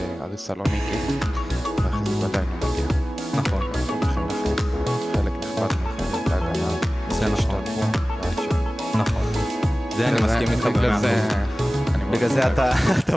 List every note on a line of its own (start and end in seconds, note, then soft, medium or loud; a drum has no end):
0.64 0.76 C#2 medium
0.64 5.10 E3 medium
0.64 1.49 B3 loud
0.64 5.10 B3 medium
0.64 0.73 C#4 medium
0.64 1.49 D#4 medium
0.64 1.50 E4 medium
0.64 1.50 G#4 loud
0.64 12.93 C#5 medium
0.64 kick loud
0.64 closed hi-hat medium
0.64 crash loud
0.64 impact medium
0.93 1.01 C#4 medium
0.93 open hi-hat loud
1.08 1.17 C#3 loud
1.08 1.15 C#4 medium
1.08 closed hi-hat medium
1.21 1.29 G#3 loud
1.21 kick loud
1.21 clap loud
1.21 closed hi-hat medium
1.37 1.41 C#5 loud
1.50 1.60 B1 medium
1.50 1.54 C#4 loud
1.50 open hi-hat loud
1.64 2.58 B3 medium
1.64 2.59 D#4 medium
1.64 2.59 E4 medium
1.64 2.59 G#4 medium
1.64 1.69 C#5 loud
1.64 closed hi-hat medium
1.77 1.88 B1 loud
1.77 1.85 G#3 loud
1.77 kick loud
1.77 closed hi-hat medium
1.93 2.27 G#2 medium
1.93 1.97 C#5 medium
2.06 2.13 C#4 medium
2.06 2.30 F#4 medium
2.06 open hi-hat loud
2.21 closed hi-hat medium
2.34 2.41 G#3 loud
2.34 kick loud
2.34 clap loud
2.34 closed hi-hat medium
2.61 2.72 B1 loud
2.61 3.85 B3 medium
2.61 3.85 D#4 medium
2.61 3.86 E4 medium
2.61 2.86 G#4 loud
2.61 3.86 G#4 medium
2.61 2.69 C#5 medium
2.61 open hi-hat loud
2.77 2.85 C#2 medium
2.77 closed hi-hat medium
2.90 3.00 C#2 loud
2.90 2.97 C#4 medium
2.90 kick loud
2.90 closed hi-hat medium
3.18 3.26 C#4 medium
3.18 open hi-hat loud
3.33 3.42 C#3 loud
3.33 3.40 C#4 medium
3.33 closed hi-hat medium
3.46 3.54 G#3 loud
3.46 3.70 B4 medium
3.46 kick loud
3.46 clap loud
3.46 closed hi-hat medium
3.61 3.65 C#5 loud
3.74 3.84 B1 medium
3.74 3.79 C#4 loud
3.74 open hi-hat loud
3.88 4.27 B3 loud
3.88 4.27 D#4 medium
3.88 4.27 E4 medium
3.88 4.27 G#4 loud
3.88 3.93 C#5 loud
3.88 closed hi-hat medium
4.02 4.12 C#3 loud
4.02 4.09 G#3 loud
4.02 kick loud
4.02 closed hi-hat medium
4.17 4.26 E2 medium
4.17 4.21 C#5 medium
4.30 4.69 B3 medium
4.30 4.37 C#4 medium
4.30 4.69 D#4 medium
4.30 4.70 E4 medium
4.30 4.70 G#4 loud
4.30 4.70 G#4 medium
4.30 open hi-hat loud
4.45 4.54 C#2 loud
4.45 closed hi-hat medium
4.58 4.66 G#3 loud
4.58 kick loud
4.58 clap loud
4.58 closed hi-hat medium
4.73 4.82 C#2 medium
4.73 4.83 B3 medium
4.73 4.83 D#4 medium
4.73 4.83 E4 medium
4.73 5.14 G#4 loud
4.73 4.83 G#4 medium
4.85 4.96 B2 medium
4.85 6.09 B3 loud
4.85 6.09 C#4 medium
4.85 6.10 E4 medium
4.85 6.10 G#4 loud
4.85 4.94 C#5 medium
4.85 open hi-hat loud
5.02 closed hi-hat medium
5.14 5.24 A1 loud
5.14 5.22 A3 medium
5.14 9.59 A3 medium
5.14 9.59 G#5 medium
5.14 kick loud
5.14 closed hi-hat medium
5.42 5.50 A3 medium
5.42 open hi-hat loud
5.57 5.66 A2 loud
5.57 5.64 A3 medium
5.57 closed hi-hat medium
5.70 5.78 E3 loud
5.70 kick loud
5.70 clap loud
5.70 closed hi-hat medium
5.86 5.89 A4 loud
5.98 6.08 E1 medium
5.98 6.03 A3 loud
5.98 open hi-hat loud
6.12 7.07 B3 medium
6.12 7.07 C#4 medium
6.12 7.08 E4 medium
6.12 6.17 A4 loud
6.12 7.08 G#5 medium
6.12 closed hi-hat medium
6.26 6.36 E1 loud
6.26 6.34 E3 loud
6.26 kick loud
6.26 closed hi-hat medium
6.41 6.75 E2 medium
6.41 6.45 A4 medium
6.54 6.62 A3 medium
6.54 6.78 F#4 medium
6.54 open hi-hat loud
6.70 closed hi-hat medium
6.82 6.90 E3 loud
6.82 kick loud
6.82 clap loud
6.82 closed hi-hat medium
7.09 7.20 E1 loud
7.09 8.33 B3 medium
7.09 8.34 C#4 medium
7.09 8.34 E4 medium
7.09 7.34 G#4 loud
7.09 7.18 A4 medium
7.09 8.34 G#5 medium
7.09 open hi-hat loud
7.25 7.34 A1 medium
7.25 closed hi-hat medium
7.38 7.48 A1 loud
7.38 7.46 A3 medium
7.38 kick loud
7.38 closed hi-hat medium
7.66 7.74 A3 medium
7.66 open hi-hat loud
7.81 7.90 A2 loud
7.81 7.88 A3 medium
7.81 closed hi-hat medium
7.94 8.02 E3 loud
7.94 kick loud
7.94 clap loud
7.94 closed hi-hat medium
8.09 8.13 A4 loud
8.23 8.33 E1 medium
8.23 8.27 A3 loud
8.23 open hi-hat loud
8.37 8.75 B3 medium
8.37 8.75 C#4 medium
8.37 8.76 E4 medium
8.37 8.61 G#4 medium
8.37 8.42 A4 loud
8.37 8.76 G#5 loud
8.37 closed hi-hat medium
8.51 8.58 E3 loud
8.51 kick loud
8.51 closed hi-hat medium
8.66 8.70 A4 medium
8.78 9.18 E3 medium
8.78 9.18 B3 medium
8.78 9.18 C#4 medium
8.78 8.86 D#4 medium
8.78 9.18 G#5 medium
8.78 open hi-hat loud
8.93 9.02 A2 medium
8.93 9.04 E4 loud
8.93 closed hi-hat medium
9.06 9.42 A1 medium
9.06 9.14 A3 medium
9.06 kick loud
9.06 clap loud
9.06 open hi-hat medium
9.21 9.31 B3 medium
9.21 9.32 C#4 medium
9.21 9.32 E4 medium
9.21 9.30 G#4 medium
9.21 9.32 G#4 medium
9.34 10.58 B3 loud
9.34 10.58 D#4 medium
9.34 10.59 E4 medium
9.34 9.44 G#4 medium
9.34 10.59 G#4 loud
9.34 9.42 A4 medium
9.34 open hi-hat loud
9.50 closed hi-hat medium
9.63 9.73 C#2 loud
9.63 12.93 E3 medium
9.63 12.93 B3 medium
9.63 9.71 C#4 medium
9.63 kick loud
9.63 closed hi-hat medium
9.91 9.99 C#4 medium
9.91 open hi-hat loud
10.06 10.15 C#3 loud
10.06 10.13 C#4 medium
10.06 closed hi-hat medium
10.19 10.27 G#3 loud
10.19 kick loud
10.19 clap loud
10.19 closed hi-hat medium
10.35 10.38 C#5 loud
10.46 10.57 B1 medium
10.46 10.52 C#4 loud
10.46 open hi-hat loud
10.61 11.55 B3 medium
10.61 11.56 D#4 medium
10.61 11.56 E4 medium
10.61 11.56 G#4 medium
10.61 10.66 C#5 loud
10.61 closed hi-hat medium
10.75 10.85 B1 loud
10.75 10.83 G#3 loud
10.75 kick loud
10.75 closed hi-hat medium
10.90 11.24 G#2 medium
10.90 10.94 C#5 medium
11.03 11.11 C#4 medium
11.03 11.27 F#4 medium
11.03 open hi-hat loud
11.18 closed hi-hat medium
11.31 11.39 G#3 loud
11.31 kick loud
11.31 clap loud
11.31 closed hi-hat medium
11.59 11.69 B1 loud
11.59 12.82 B3 medium
11.59 12.83 D#4 medium
11.59 12.83 E4 medium
11.59 11.83 G#4 loud
11.59 12.83 G#4 medium
11.59 11.67 C#5 medium
11.59 open hi-hat loud
11.74 11.83 C#2 medium
11.74 closed hi-hat medium
11.87 11.97 C#2 loud
11.87 11.95 C#4 medium
11.87 kick loud
11.87 closed hi-hat medium
12.15 12.23 C#4 medium
12.15 open hi-hat loud
12.30 12.39 C#3 loud
12.30 12.37 C#4 medium
12.30 closed hi-hat medium
12.42 12.51 G#3 loud
12.42 12.67 B4 loud
12.42 kick loud
12.42 clap loud
12.42 closed hi-hat medium
12.58 12.62 C#5 loud
12.71 12.81 B1 medium
12.71 12.76 C#4 loud
12.71 open hi-hat loud
12.86 12.93 B3 loud
12.86 12.93 D#4 medium
12.86 12.93 E4 medium
12.86 12.93 G#4 loud
12.86 12.90 C#5 loud
12.86 closed hi-hat medium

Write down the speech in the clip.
אה, אריס סלוניקי, והחיזוק עדיין לא מגיע. נכון. ואנחנו צריכים להחליף חלק נכבד מחוליית ההגנה, עד זה נכון. שישתלבו ועד ש... נכון. זה אני מסכים איתך במאה אחוז. בגלל זה. אתה